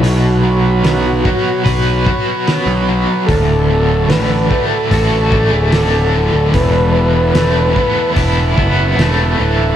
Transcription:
<<
  \new Staff \with { instrumentName = "Harmonium" } { \time 4/4 \key d \major \tempo 4 = 74 <fis' b' cis'' b''>1 | <fis' a' d'' a''>1 | <e' a' b' a''>1 | }
  \new Staff \with { instrumentName = "Transistor combo organ" } { \time 4/4 \key d \major fis'2 r2 | a'4 b'8. a'4 gis'16 a'4 | b'2 r2 | }
  \new Staff \with { instrumentName = "Overdriven electric guitar" } { \time 4/4 \key d \major b,8 fis8 b8 fis'8 b'8 fis'8 b8 fis8 | d,8 a,8 d8 a8 fis'8 a8 d8 a,8 | e,8 b,8 a8 b8 e'8 b8 a8 e8 | }
  \new Staff \with { instrumentName = "Picked electric bass" } { \clef bass \time 4/4 \key d \major b,,4 b,,8 r8 b,,8 r8. b,,8 r16 | d,,4 a,,8 r8 a,,8. d,,4 d,,16 | e,,4 e,,8 r8 e,,8 fis,,8 e,,8 d,,8 | }
  \new DrumStaff \with { instrumentName = "Drums" } \drummode { \time 4/4 hho4 <hho sn>8 bd8 <hho bd>8 bd8 <hho sn>4 | <hho bd>4 <hho sn>8 bd8 <hho bd>8 bd8 <hho sn>4 | <hho bd>4 <hho sn>8 bd8 <hho bd>8 bd8 <hho sn>4 | }
>>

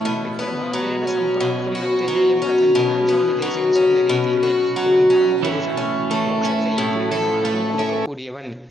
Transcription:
<<
  \new Staff \with { instrumentName = "Twelve-string acoustic guitar" } { \time 4/4 \key b \mixolydian \tempo 4 = 89 b,8 b8 fis8 cis'8 b,8 fis'8 fis8 cis'8 | b,8 b8 fis8 cis'8 b,8 fis'8 fis8 cis'8 | a,8 cis'8 a8 e'8 a,8 a'8 a8 e'8 | }
  \new Staff \with { instrumentName = "Clean electric guitar" } { \time 4/4 \key b \mixolydian r1 | r1 | <e cis'>8 a8 e8 cis'8 a8 e8 a8 cis'8 | }
>>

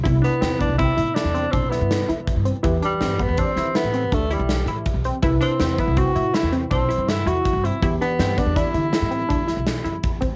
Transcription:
<<
  \new Staff \with { instrumentName = "Synth arpeggio sound" } { \time 7/4 \key c \lydian \tempo 4 = 162 e'8 d'8 c'8 b8 c'8 e'8 e'8 c'8 d'8 e'4 e'4 c'8 | e'8 d'8 c'8 b8 d'8 e'8 e'8 c'8 d'8 e'4 e'4 c'8 | e'8 d'8 c'8 b8 c'8 e'8 e'8 c'8 d'8 e'4 e'4 c'8 | e'8 d'8 c'8 b8 d'8 e'8 e'8 c'8 d'8 e'4 e'4 c'8 | }
  \new Staff \with { instrumentName = "Tine electric piano" } { \time 7/4 \key c \lydian <c b e'>1.~ <c b e'>4 | <e g' b'>1.~ <e g' b'>4 | <c e' b'>1.~ <c e' b'>4 | <e b g'>1.~ <e b g'>4 | }
  \new Staff \with { instrumentName = "Tenor saxophone" } { \time 7/4 \key c \lydian r8 b4 d'8 e'4 d'4 c'8 b4 r4. | r8 g4 b8 c'4 b4 a8 g4 r4. | r8 c'4 e'8 fis'4 e'8 r8 c'4 e'8 fis'4 e'8 | r8 b4 d'8 e'1 r4 | }
  \new Staff \with { instrumentName = "Upright bass" } { \clef bass \time 7/4 \key c \lydian c,8 r8 e,8. c,8 r16 a,8 r16 e,8. b,,8. g,8. e,8 r16 g,8 r16 | e,8 r8 g,8. e,8 r16 d8 r16 a,8. d,8. b,,8. a,8 r16 b,,8 r16 | c,8 r8 e,8. c,8 r16 a,8 r16 e,8. b,,8. g,8. e,8 r16 g,8 r16 | e,8 r8 g,8. e,8 r16 d8 r16 a,8. d,8. b,,8. fis,8 e,8 d,8 | }
  \new DrumStaff \with { instrumentName = "Drums" } \drummode { \time 7/4 <hh bd>8 hh8 <hh sn>8 <hh bd>8 <hh bd>8 hh8 <hh sn>8 hh8 <hh bd>8 <hh sn>8 <hh sn>8 hh8 <hh bd>8 hh8 | <hh bd>8 hh8 <hh sn>8 <hh bd>8 <hh bd>8 <hh sn>8 <hh sn>8 hh8 <hh bd>8 hh8 <hh sn>8 hh8 <hh bd>8 hh8 | <hh bd>8 hh8 <hh sn>8 <hh bd>8 <hh bd>8 hh8 <hh sn>8 hh8 <hh bd>8 hh8 <hh sn>8 hh8 <hh bd>8 hh8 | <hh bd>8 hh8 <hh sn>8 <hh bd sn>8 <hh bd sn>8 hh8 <hh sn>8 hh8 <hh bd>8 <hh sn>8 <hh sn>8 hh8 <hh bd>8 <hh bd>8 | }
>>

